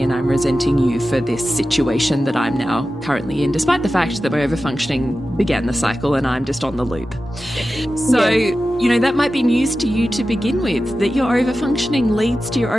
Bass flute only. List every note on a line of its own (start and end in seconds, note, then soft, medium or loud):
0.00 0.22 F4 medium
0.23 1.52 F4 medium
1.50 2.28 D#4 medium
2.26 2.98 C#4 medium
3.24 3.40 D#4 medium
3.39 3.55 F4 medium
3.53 3.69 D#4 medium
3.67 3.79 C#4 medium
3.77 3.89 D#4 medium
3.88 4.02 C#4 medium
4.01 4.12 A#3 medium
4.12 4.32 G#3 medium
4.12 4.17 A#3 soft
4.30 4.40 A#3 soft
4.39 4.49 C#4 soft
4.47 4.56 A#3 soft
4.55 4.64 C#4 soft
4.63 4.72 A#3 soft
4.70 4.80 C#4 soft
4.78 4.89 A#3 soft
4.88 4.98 C#4 medium
4.96 5.05 A#3 soft
5.04 5.13 C#4 soft
5.12 5.21 A#3 soft
5.20 5.29 C#4 soft
5.28 5.37 A#3 soft
5.35 5.45 C#4 soft
5.43 5.96 A#3 medium
7.76 8.44 D#4 medium
8.43 9.36 F4 medium
9.35 9.80 D#4 medium
9.78 9.88 A#3 soft
9.86 10.60 G#3 medium
10.60 11.19 A#3 medium
11.19 11.35 B3 medium
11.35 11.52 A#3 medium
11.52 11.68 B3 medium
11.68 12.27 A#3 medium